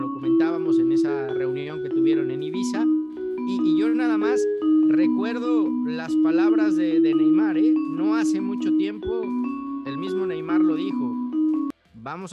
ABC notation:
X:1
M:7/4
L:1/8
Q:1/4=143
K:B
V:1 name="Vibraphone"
C E F E2 G F2 F E F2 B, D | z F B, D2 D G2 D D B,2 D B,- | B, D E D2 E D2 D C D2 B, D | z F B, C2 C F2 D C B,2 D C |]